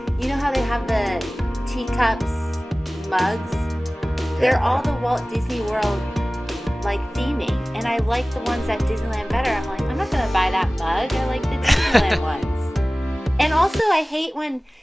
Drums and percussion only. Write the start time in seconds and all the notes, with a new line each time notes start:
0.07 kick
0.23 snare, closed hi-hat
0.40 closed hi-hat
0.55 finger snap, snare, closed hi-hat
0.88 kick, closed hi-hat
1.06 closed hi-hat
1.21 finger snap, snare, closed hi-hat
1.39 kick, cross-stick
1.55 closed hi-hat
1.87 closed hi-hat
2.20 kick, closed hi-hat
2.53 closed hi-hat
2.71 kick
2.86 snare, closed hi-hat
3.04 closed hi-hat
3.19 finger snap, snare, closed hi-hat
3.52 kick, closed hi-hat
3.70 closed hi-hat
3.86 closed hi-hat
4.03 kick, cross-stick
4.18 finger snap, snare, closed hi-hat
4.51 kick, closed hi-hat
4.84 kick, closed hi-hat
5.17 closed hi-hat
5.35 kick
5.50 snare, closed hi-hat
5.68 closed hi-hat
5.83 finger snap, snare, closed hi-hat
6.16 kick, closed hi-hat
6.34 closed hi-hat
6.49 finger snap, snare, closed hi-hat
6.67 kick, cross-stick
6.82 closed hi-hat
7.15 closed hi-hat
7.48 kick, closed hi-hat
7.66 closed hi-hat
7.81 closed hi-hat
7.99 kick
8.14 snare, closed hi-hat
8.31 closed hi-hat
8.46 finger snap, snare, closed hi-hat
8.80 kick, closed hi-hat
8.97 closed hi-hat
9.13 closed hi-hat
9.30 kick, cross-stick
9.45 finger snap, snare, closed hi-hat
9.64 closed hi-hat
9.79 kick, closed hi-hat
10.12 kick, closed hi-hat, crash
10.62 kick
10.78 closed hi-hat
11.10 finger snap, snare
11.43 kick, closed hi-hat
11.76 finger snap, kick, snare
11.94 cross-stick
12.10 closed hi-hat
12.43 kick
12.76 kick, closed hi-hat
13.26 kick
13.42 snare, closed hi-hat
13.74 finger snap, snare